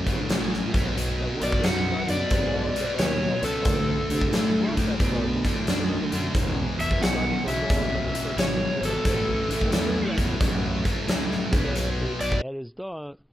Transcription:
0.07 distorted electric guitar A2 E3 A3, kick, closed hi-hat
0.29 fingered electric bass A1, distorted electric guitar A2 E3 A3, snare, closed hi-hat
0.54 snare
0.73 fingered electric bass B1, distorted electric guitar B2 F#3 B3, kick, closed hi-hat
0.96 fingered electric bass B1, distorted electric guitar B2 F#3 B3, closed hi-hat
1.41 fingered electric bass B1, distorted electric guitar B2 F#3 B3, electric slide guitar D5, closed hi-hat
1.52 kick
1.63 fingered electric bass F#2, distorted electric guitar B2 F#3 B3, electric slide guitar F#5, snare, closed hi-hat
2.08 fingered electric bass F#2, distorted electric guitar B2 F#3 B3, electric slide guitar D5, closed hi-hat
2.30 fingered electric bass G#2, distorted electric guitar B2 F#3 B3, kick, closed hi-hat
2.76 distorted electric guitar B2 F#3 B3, closed hi-hat
2.98 fingered electric bass D#2, distorted electric guitar B2 F#3 B3, electric slide guitar C#5, snare, closed hi-hat
3.42 fingered electric bass C#2, distorted electric guitar B2 F#3 B3, electric slide guitar A4, closed hi-hat
3.65 fingered electric bass D2, distorted electric guitar D3 A3 D4, kick, closed hi-hat
4.09 fingered electric bass D2, distorted electric guitar D3 A3 D4, closed hi-hat
4.21 kick
4.32 fingered electric bass A2, distorted electric guitar D3 A3 D4, snare, closed hi-hat
4.77 fingered electric bass A2, distorted electric guitar D3 A3 D4, kick, closed hi-hat
5.00 fingered electric bass B2, distorted electric guitar D3 A3 D4, kick, closed hi-hat
5.45 distorted electric guitar D3 A3 D4, kick, closed hi-hat
5.67 fingered electric bass F#2, distorted electric guitar D3 A3 D4, snare, closed hi-hat
6.12 fingered electric bass F#2, distorted electric guitar D3 A3 D4, closed hi-hat
6.34 fingered electric bass E1, distorted electric guitar E2 B2 E3, kick, closed hi-hat
6.79 fingered electric bass E1, distorted electric guitar E2 B2 E3, electric slide guitar E5, closed hi-hat
6.91 kick
7.02 fingered electric bass B1, distorted electric guitar E2 B2 E3, electric slide guitar F#5, snare, closed hi-hat
7.46 fingered electric bass B1, distorted electric guitar E2 B2 E3, electric slide guitar E5, closed hi-hat
7.70 fingered electric bass C#2, distorted electric guitar E2 B2 E3, kick, closed hi-hat
8.15 distorted electric guitar E2 B2 E3, closed hi-hat
8.36 fingered electric bass G#1, distorted electric guitar E2 B2 E3, electric slide guitar C#5, snare, closed hi-hat
8.81 fingered electric bass G#1, distorted electric guitar E2 B2 E3, closed hi-hat
8.85 electric slide guitar A4
9.05 fingered electric bass A1, distorted electric guitar A2 E3 A3, kick, closed hi-hat
9.49 fingered electric bass A1, distorted electric guitar A2 E3 A3, closed hi-hat
9.61 kick
9.72 fingered electric bass E2, distorted electric guitar A2 E3 A3, snare, closed hi-hat
10.17 fingered electric bass E2, distorted electric guitar A2 E3 A3, kick, closed hi-hat
10.40 fingered electric bass F#2, distorted electric guitar A2 E3 A3, kick, closed hi-hat
10.84 distorted electric guitar A2 E3 A3, kick, closed hi-hat
11.08 fingered electric bass C#2, distorted electric guitar A2 E3 A3, snare, closed hi-hat
11.32 snare
11.52 fingered electric bass B1, distorted electric guitar B2 F#3 B3, kick, closed hi-hat
11.75 fingered electric bass B1, distorted electric guitar B2 F#3 B3, closed hi-hat
12.20 fingered electric bass B1, distorted electric guitar B2 F#3 B3, electric slide guitar D5, closed hi-hat
12.32 kick

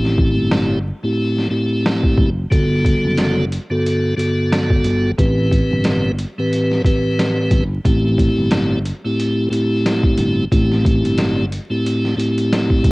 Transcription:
Already playing: fretless electric bass A1, tonewheel organ A2 A3 C4 E4 G4
0.05 snare
0.18 kick
0.38 fretless electric bass G1
0.51 snare
1.03 tonewheel organ A2 A3 C4 E4 G4
1.38 snare
1.50 tonewheel organ A2 A3 C4 E4 G4
1.86 snare
2.03 kick
2.18 fretless electric bass F#1, kick
2.50 fretless electric bass G1, tonewheel organ D3 G3 B3 F#4 A4, kick, closed hi-hat
2.85 kick, closed hi-hat
3.05 fretless electric bass F#1
3.17 snare, closed hi-hat
3.52 closed hi-hat
3.70 tonewheel organ G2 D3 B3 F#4 A4
3.86 closed hi-hat
4.16 tonewheel organ G2 D3 B3 F#4 A4, closed hi-hat
4.53 snare, closed hi-hat
4.70 kick
4.84 fretless electric bass G1, closed hi-hat
5.17 fretless electric bass A1, tonewheel organ A2 E3 C4 G4 B4, kick, closed hi-hat
5.51 kick, closed hi-hat
5.71 fretless electric bass G1
5.84 snare, closed hi-hat
6.19 closed hi-hat
6.38 tonewheel organ A2 E3 C4 G4 B4
6.53 closed hi-hat
6.72 snare
6.85 tonewheel organ A2 E3 C4 G4 B4, kick, closed hi-hat
7.19 snare, closed hi-hat
7.51 fretless electric bass G1, kick, closed hi-hat
7.85 fretless electric bass A1, tonewheel organ A2 A3 C4 E4 G4, kick, closed hi-hat
8.18 kick, closed hi-hat
8.38 fretless electric bass G1
8.51 snare, closed hi-hat
8.85 closed hi-hat
9.04 tonewheel organ A2 A3 C4 E4 G4
9.20 closed hi-hat
9.50 tonewheel organ A2 A3 C4 E4 G4, closed hi-hat
9.86 snare, closed hi-hat
10.03 kick
10.18 fretless electric bass G1, closed hi-hat
10.51 fretless electric bass A1, tonewheel organ A2 A3 C4 E4 G4, kick, closed hi-hat
10.72 snare
10.85 kick, closed hi-hat
11.05 fretless electric bass G1, closed hi-hat
11.18 snare, closed hi-hat
11.52 closed hi-hat
11.70 tonewheel organ A2 A3 C4 E4 G4
11.86 closed hi-hat
12.05 snare
12.16 tonewheel organ A2 A3 C4 E4 G4, closed hi-hat
12.38 closed hi-hat
12.53 snare, closed hi-hat
12.70 kick
12.84 fretless electric bass F#1, kick, closed hi-hat

